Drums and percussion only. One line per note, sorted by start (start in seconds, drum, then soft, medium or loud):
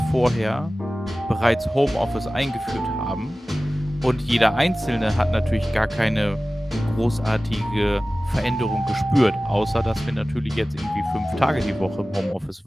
0.25 snare medium
0.25 hi-hat pedal medium
1.06 brush sweep soft
1.06 snare soft
1.87 snare medium
1.87 hi-hat pedal medium
2.41 snare soft
2.67 brush sweep soft
2.67 snare soft
3.48 snare medium
3.48 hi-hat pedal medium
4.01 snare soft
4.29 brush sweep soft
4.29 snare soft
5.09 snare medium
5.09 hi-hat pedal medium
5.62 snare soft
5.90 brush sweep soft
5.90 snare soft
6.71 snare medium
6.71 hi-hat pedal medium
7.24 snare soft
7.52 brush sweep medium
7.52 snare soft
8.34 snare medium
8.34 hi-hat pedal medium
8.87 snare soft
9.15 brush sweep soft
9.15 snare soft
9.96 snare medium
9.96 hi-hat pedal medium
10.49 snare soft
10.77 brush sweep soft
10.77 snare soft
11.60 snare medium
11.60 hi-hat pedal medium
12.13 snare soft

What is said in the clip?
vorher bereits Homeoffice eingeführt haben. Und jeder Einzelne hat natürlich gar keine großartige Veränderung gespürt, außer dass wir natürlich jetzt irgendwie fünf Tage die Woche im Homeoffice